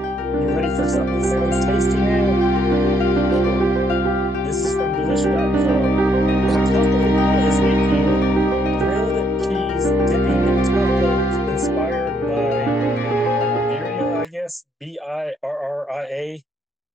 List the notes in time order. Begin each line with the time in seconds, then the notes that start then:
Already playing: G4 A#4 D5 D#5
0.04 G5
0.18 C2 F4 G4 A#4
0.34 D4
0.48 F4 G4
0.63 F5
0.78 D4 F4
0.93 C4 G4
1.07 F4 D5
1.23 G4
1.37 C5 G5
1.42 F4
1.51 F5
1.68 G4
1.73 F4
1.97 G4
2.04 F4
2.26 G4 D5
2.35 F4
2.41 G5
2.56 A#4
2.65 F4
2.72 D4
2.86 G4
2.96 F4
3.00 F5
3.16 D4
3.27 F4 G4
3.31 C4
3.44 D5
3.58 F4 G4
3.74 C5 G5
3.88 F4 F5
4.05 G4
4.19 F4
4.34 G4
4.50 F4
4.64 G4 D5
4.79 G5
4.93 C2 D#4 A#4
5.10 D4
5.24 D#4 G4
5.38 D#5
5.54 D4 D#4
5.69 C4 G4
5.83 D#4 D5
5.98 G4
6.13 D#4 C5 G5
6.28 D#5
6.43 G4
6.48 D#4
6.58 A#4
6.73 G4
6.79 D#4
7.02 G4 D5
7.10 D#4
7.18 G5
7.33 A#4
7.41 D#4
7.47 D4
7.62 G4
7.71 D#4
7.78 D#5
7.91 D4
8.02 D#4
8.06 C4 G4
8.22 D5
8.32 D#4 G4
8.51 C5 G5
8.63 D#4 D#5
8.81 G4
8.94 D#4 A#4
9.10 G4
9.24 D#4
9.40 G4 D5
9.55 G5
9.69 C2 F4 G4 A#4
9.85 D4
9.99 F4 G4
10.14 F5
10.29 D4
10.33 F4
10.43 C4 G4
10.58 D5
10.66 F4
10.73 G4
10.88 C5 G5
10.97 F4
11.03 F5
11.18 G4
11.29 F4 A#4
11.48 G4
11.61 D4 F4
11.76 G4 D5
11.92 G5
12.07 A#2 D4 G#4 A#4
12.22 D4
12.36 G#4
12.51 F5
12.66 D4
12.71 G#4
12.81 C4 G#4
12.96 D5
13.03 G#4
13.11 G#4
13.26 C5 G#5
13.35 G#4
13.41 F5
13.56 G#4
13.67 G#4 A#4
13.85 G#4
13.99 D4 G#4
14.15 G#4 D5